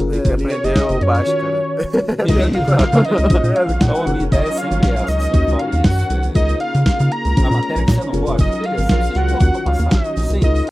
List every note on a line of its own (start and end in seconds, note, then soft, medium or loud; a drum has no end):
0.00 0.19 F#1 loud
0.00 1.24 C#4 medium
0.00 1.24 F4 medium
0.00 1.24 G#4 medium
0.00 1.25 A#4 medium
0.00 closed hi-hat medium
0.13 closed hi-hat medium
0.13 shaker soft
0.25 0.45 F#1 loud
0.25 kick loud
0.25 closed hi-hat medium
0.25 shaker medium
0.38 closed hi-hat soft
0.38 shaker medium
0.50 0.66 C#5 medium
0.50 closed hi-hat medium
0.50 shaker medium
0.64 0.73 F#1 medium
0.64 1.04 D#5 loud
0.64 closed hi-hat medium
0.64 shaker medium
0.76 kick loud
0.76 snare loud
0.76 closed hi-hat medium
0.76 shaker medium
0.89 0.99 F#1 medium
0.89 closed hi-hat medium
0.89 shaker medium
1.01 1.21 F#2 medium
1.01 2.04 C#5 loud
1.01 closed hi-hat medium
1.15 closed hi-hat medium
1.15 shaker soft
1.26 2.26 D#3 medium
1.26 2.26 C#4 medium
1.26 2.27 F4 medium
1.26 2.27 F#4 medium
1.26 2.27 A#4 medium
2.28 2.48 C#2 loud
2.28 3.29 C#3 medium
2.28 4.05 A#3 medium
2.28 3.28 D#4 medium
2.28 3.29 D#4 medium
2.28 3.28 F4 medium
2.28 3.29 F4 medium
2.28 3.28 G#4 medium
2.28 3.29 A#4 medium
2.28 2.41 D#5 medium
2.28 kick loud
2.28 closed hi-hat medium
2.28 crash medium
2.28 shaker medium
2.42 closed hi-hat soft
2.42 shaker medium
2.53 2.78 F5 medium
2.53 closed hi-hat medium
2.68 2.77 C#3 loud
2.68 closed hi-hat medium
2.68 shaker medium
2.79 2.85 C#3 soft
2.79 3.07 F5 loud
2.79 kick loud
2.79 snare loud
2.79 closed hi-hat medium
2.79 shaker medium
2.92 3.02 C#3 loud
2.92 closed hi-hat soft
2.92 shaker medium
3.05 3.57 D#5 loud
3.05 closed hi-hat medium
3.18 3.28 C#2 medium
3.18 closed hi-hat medium
3.18 shaker medium
3.30 3.41 A#1 loud
3.30 4.06 G#3 medium
3.30 4.05 C#4 medium
3.30 6.32 C#4 loud
3.30 4.05 F4 medium
3.30 4.06 G#4 medium
3.30 4.07 C5 medium
3.30 kick loud
3.30 closed hi-hat loud
3.30 shaker medium
3.44 3.53 A#2 loud
3.44 shaker medium
3.56 3.83 F5 medium
3.56 closed hi-hat medium
3.69 3.78 A#1 medium
3.69 closed hi-hat soft
3.69 shaker medium
3.81 3.92 A#2 loud
3.81 4.20 F#5 loud
3.81 kick loud
3.81 snare loud
3.81 closed hi-hat medium
3.81 shaker medium
3.95 shaker medium
4.06 4.17 F#1 medium
4.06 5.32 F#3 medium
4.06 5.31 C#4 medium
4.06 5.31 F4 medium
4.06 5.32 F4 medium
4.06 5.31 G#4 medium
4.06 5.32 A#4 medium
4.06 5.31 A#4 medium
4.06 closed hi-hat medium
4.06 shaker medium
4.20 4.29 F1 medium
4.20 closed hi-hat soft
4.20 shaker medium
4.32 4.42 F#1 loud
4.32 4.59 D#5 loud
4.32 kick loud
4.32 closed hi-hat medium
4.32 shaker medium
4.46 closed hi-hat soft
4.46 shaker medium
4.57 4.82 F5 medium
4.57 closed hi-hat medium
4.71 4.80 G#1 medium
4.71 closed hi-hat medium
4.71 shaker medium
4.83 5.02 A#1 loud
4.83 5.10 F5 loud
4.83 kick loud
4.83 snare loud
4.83 closed hi-hat loud
4.83 shaker medium
4.96 closed hi-hat soft
4.96 shaker medium
5.08 5.28 C#2 medium
5.08 5.60 D#5 loud
5.08 closed hi-hat medium
5.21 closed hi-hat medium
5.21 shaker medium
5.33 5.44 D#2 loud
5.33 6.34 D#3 medium
5.33 6.33 C#4 medium
5.33 6.33 D#4 medium
5.33 6.34 F#4 medium
5.33 6.33 F#4 medium
5.33 6.34 A#4 medium
5.33 kick loud
5.33 closed hi-hat loud
5.33 shaker medium
5.47 5.56 C#2 medium
5.47 shaker soft
5.59 5.86 F5 medium
5.59 closed hi-hat medium
5.73 5.82 D#2 medium
5.73 closed hi-hat soft
5.73 shaker soft
5.84 6.04 F#2 loud
5.84 6.23 F#5 loud
5.84 kick loud
5.84 snare loud
5.84 closed hi-hat medium
5.84 shaker medium
5.98 shaker medium
6.10 6.30 C2 medium
6.10 closed hi-hat medium
6.10 shaker medium
6.23 closed hi-hat soft
6.23 shaker medium
6.34 6.55 C#2 loud
6.34 7.36 C#3 medium
6.34 8.11 A#3 medium
6.34 7.34 D#4 medium
6.34 7.36 D#4 medium
6.34 7.35 F4 medium
6.34 7.35 G#4 medium
6.34 7.35 A#4 medium
6.34 6.59 D#5 loud
6.34 kick loud
6.34 closed hi-hat medium
6.34 shaker medium
6.49 closed hi-hat soft
6.49 shaker medium
6.60 6.84 F5 medium
6.60 closed hi-hat medium
6.75 6.84 C#3 loud
6.75 closed hi-hat medium
6.75 shaker medium
6.86 6.91 C#3 medium
6.86 7.13 F5 loud
6.86 kick loud
6.86 snare loud
6.86 closed hi-hat loud
6.86 shaker medium
7.00 7.09 C#3 loud
7.00 closed hi-hat soft
7.00 shaker medium
7.12 8.13 A#5 loud
7.12 closed hi-hat medium
7.25 7.34 C#2 medium
7.25 closed hi-hat soft
7.25 shaker medium
7.37 7.48 A#1 loud
7.37 8.13 G#3 medium
7.37 8.11 C#4 medium
7.37 9.38 C#4 medium
7.37 8.12 F4 medium
7.37 8.12 G#4 medium
7.37 8.13 C5 medium
7.37 kick loud
7.37 closed hi-hat loud
7.37 shaker medium
7.51 7.60 A#2 loud
7.51 shaker medium
7.63 closed hi-hat medium
7.76 7.85 A#1 medium
7.76 closed hi-hat soft
7.76 shaker medium
7.88 7.98 A#2 loud
7.88 kick loud
7.88 snare loud
7.88 closed hi-hat medium
7.88 shaker medium
8.01 shaker medium
8.13 8.24 F#1 loud
8.13 9.39 F#3 medium
8.13 9.37 C#4 medium
8.13 9.38 F4 medium
8.13 9.38 G#4 medium
8.13 9.39 A#4 medium
8.13 9.38 A#4 medium
8.13 closed hi-hat medium
8.13 shaker medium
8.26 8.36 F1 medium
8.26 closed hi-hat medium
8.26 shaker medium
8.39 8.49 F#1 loud
8.39 8.67 D#5 loud
8.39 kick loud
8.39 closed hi-hat medium
8.39 shaker medium
8.52 closed hi-hat soft
8.52 shaker medium
8.64 8.90 F5 medium
8.64 closed hi-hat medium
8.78 8.87 G#1 loud
8.78 closed hi-hat medium
8.78 shaker medium
8.89 9.09 A#1 loud
8.89 9.01 F#3 loud
8.89 9.01 F4 loud
8.89 9.01 A#4 loud
8.89 9.18 F5 loud
8.89 kick loud
8.89 snare loud
8.89 closed hi-hat loud
8.89 shaker medium
9.03 closed hi-hat soft
9.03 shaker medium
9.15 9.35 C#2 loud
9.15 9.37 F#3 medium
9.15 9.37 F4 medium
9.15 9.37 A#4 loud
9.15 9.69 F#5 loud
9.15 closed hi-hat medium
9.28 closed hi-hat medium
9.28 shaker medium
9.40 9.51 D#2 loud
9.40 10.41 D#3 medium
9.40 10.41 F#3 medium
9.40 10.40 C#4 medium
9.40 10.41 C#4 medium
9.40 10.40 F4 medium
9.40 10.40 F#4 medium
9.40 10.41 A#4 medium
9.40 kick loud
9.40 closed hi-hat loud
9.40 shaker medium
9.54 closed hi-hat soft
9.54 shaker medium
9.66 9.76 C#2 medium
9.66 9.94 F5 medium
9.66 closed hi-hat medium
9.79 9.88 D#2 medium
9.79 closed hi-hat soft
9.79 shaker medium
9.91 10.02 A#1 loud
9.91 10.31 D#5 medium
9.91 kick loud
9.91 snare loud
9.91 closed hi-hat medium
9.91 shaker medium
10.04 closed hi-hat soft
10.04 shaker medium
10.17 10.27 A#1 loud
10.17 open hi-hat medium
10.17 shaker medium
10.30 10.39 C2 medium
10.30 closed hi-hat medium
10.30 shaker soft
10.41 10.62 C#2 loud
10.41 10.69 C#3 medium
10.41 10.69 A#3 medium
10.41 10.69 D#4 medium
10.41 10.69 F4 medium
10.41 10.69 G#4 medium
10.41 10.69 A#4 medium
10.41 10.67 D#5 loud
10.41 kick loud
10.41 closed hi-hat medium
10.41 shaker medium
10.55 closed hi-hat soft
10.55 shaker soft